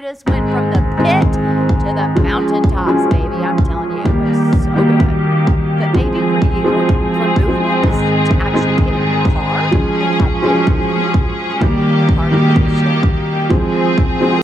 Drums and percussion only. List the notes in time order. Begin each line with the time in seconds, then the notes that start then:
0.28 kick
0.75 kick
1.22 kick
1.69 kick
2.17 kick
2.64 kick
3.11 kick
3.58 kick
4.06 kick
4.53 kick
5.00 kick
5.47 kick
5.95 kick
6.42 kick
6.89 kick
7.36 kick
7.83 kick
8.31 kick
8.78 kick
9.25 kick
9.72 kick
10.20 kick
10.67 kick
11.14 kick
11.61 kick
12.09 kick
12.56 kick
13.03 kick
13.50 kick
13.98 kick